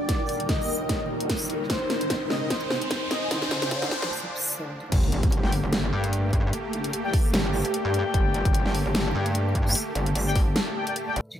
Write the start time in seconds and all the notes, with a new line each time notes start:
Already playing: A#4 D5 G5, riser
0.09 D#2 A#2 G3 D#4, kick, snare, closed hi-hat
0.29 closed hi-hat
0.40 closed hi-hat
0.49 D#5, kick, snare, closed hi-hat
0.89 kick, snare, closed hi-hat
1.20 closed hi-hat
1.30 kick, snare, closed hi-hat
1.50 closed hi-hat
1.70 G#2 D#3 C4 C5, kick, snare, closed hi-hat
1.90 snare, closed hi-hat
2.01 closed hi-hat
2.10 kick, snare, closed hi-hat
2.30 D#5, snare
2.37 C5
2.43 G#5
2.50 C5, kick, snare, closed hi-hat
2.71 snare
2.82 closed hi-hat
2.91 kick, snare, closed hi-hat
3.11 D#5, snare, closed hi-hat
3.31 A#2 F3 D4 C5, kick, snare, closed hi-hat
3.42 snare
3.51 snare, closed hi-hat
3.62 snare, closed hi-hat
3.71 C5, kick, snare, closed hi-hat
3.82 snare
3.91 snare
4.02 snare
4.92 G1 A3 A#3 G4, kick, closed hi-hat, crash, impact
5.12 closed hi-hat
5.23 G1, kick, closed hi-hat
5.32 closed hi-hat
5.43 G1 G4 D5 G5, snare
5.52 open hi-hat
5.63 G1
5.73 snare, closed hi-hat
5.86 A5
5.93 G2 G4 D5 G5
6.04 closed hi-hat
6.13 closed hi-hat
6.33 G2, kick, closed hi-hat
6.53 closed hi-hat
6.73 closed hi-hat
6.84 closed hi-hat
6.93 closed hi-hat
7.04 G4 D5 G5
7.14 kick, open hi-hat
7.34 G1, snare, closed hi-hat
7.65 G4 D5 G5, closed hi-hat
7.74 closed hi-hat
7.85 G2
7.94 closed hi-hat
8.14 G1, kick, closed hi-hat
8.34 closed hi-hat
8.45 G1, kick, closed hi-hat
8.54 closed hi-hat
8.65 G1 G4 D5 G5, snare
8.75 open hi-hat
8.86 G1
8.95 snare, closed hi-hat
9.15 G2 G4 D5 G5
9.26 closed hi-hat
9.35 closed hi-hat
9.55 G2, kick, closed hi-hat
9.75 closed hi-hat
9.95 G1, closed hi-hat
10.06 closed hi-hat
10.15 G1, closed hi-hat
10.27 G4 D5 G5
10.36 kick, open hi-hat
10.56 snare, closed hi-hat
10.76 G4 D5 G5
10.87 G4 D5 G5, closed hi-hat
10.96 closed hi-hat
11.07 G4 D5 G5
11.16 G1, closed hi-hat